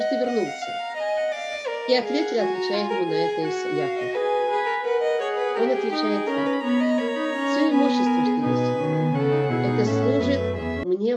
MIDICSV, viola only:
0, 0, Header, 1, 2, 480
1, 0, Start_track
1, 0, Key_signature, 5, "minor"
1, 0, Tempo, 703400
1, 1387, Time_signature, 3, 2, 24, 8
1, 2830, Tempo, 714286
1, 7324, End_track
2, 0, Start_track
2, 0, Title_t, "Viola"
2, 0, Program_c, 0, 41
2, 2826, Note_on_c, 0, 68, 78
2, 3049, Note_off_c, 0, 68, 0
2, 3066, Note_on_c, 0, 71, 81
2, 3300, Note_off_c, 0, 71, 0
2, 3306, Note_on_c, 0, 70, 78
2, 3540, Note_off_c, 0, 70, 0
2, 3546, Note_on_c, 0, 68, 85
2, 3785, Note_on_c, 0, 67, 81
2, 3796, Note_off_c, 0, 68, 0
2, 4023, Note_off_c, 0, 67, 0
2, 4026, Note_on_c, 0, 63, 76
2, 4258, Note_off_c, 0, 63, 0
2, 4266, Note_on_c, 0, 61, 81
2, 4500, Note_off_c, 0, 61, 0
2, 4506, Note_on_c, 0, 59, 79
2, 4742, Note_off_c, 0, 59, 0
2, 4748, Note_on_c, 0, 58, 74
2, 4796, Note_off_c, 0, 58, 0
2, 4859, Note_on_c, 0, 63, 77
2, 4981, Note_off_c, 0, 63, 0
2, 4985, Note_on_c, 0, 61, 82
2, 5220, Note_off_c, 0, 61, 0
2, 5224, Note_on_c, 0, 59, 80
2, 5698, Note_off_c, 0, 59, 0
2, 5707, Note_on_c, 0, 63, 55
2, 5951, Note_on_c, 0, 61, 52
2, 5961, Note_off_c, 0, 63, 0
2, 6068, Note_off_c, 0, 61, 0
2, 6072, Note_on_c, 0, 59, 56
2, 6184, Note_on_c, 0, 61, 59
2, 6194, Note_off_c, 0, 59, 0
2, 6302, Note_off_c, 0, 61, 0
2, 6306, Note_on_c, 0, 63, 60
2, 6355, Note_off_c, 0, 63, 0
2, 6430, Note_on_c, 0, 64, 65
2, 6478, Note_off_c, 0, 64, 0
2, 6545, Note_on_c, 0, 63, 61
2, 6664, Note_off_c, 0, 63, 0
2, 6671, Note_on_c, 0, 61, 64
2, 6904, Note_off_c, 0, 61, 0
2, 6912, Note_on_c, 0, 59, 56
2, 6959, Note_off_c, 0, 59, 0
2, 7032, Note_on_c, 0, 57, 51
2, 7148, Note_off_c, 0, 57, 0
2, 7158, Note_on_c, 0, 59, 50
2, 7271, Note_off_c, 0, 59, 0
2, 7279, Note_on_c, 0, 61, 45
2, 7324, Note_off_c, 0, 61, 0
2, 7324, End_track
0, 0, End_of_file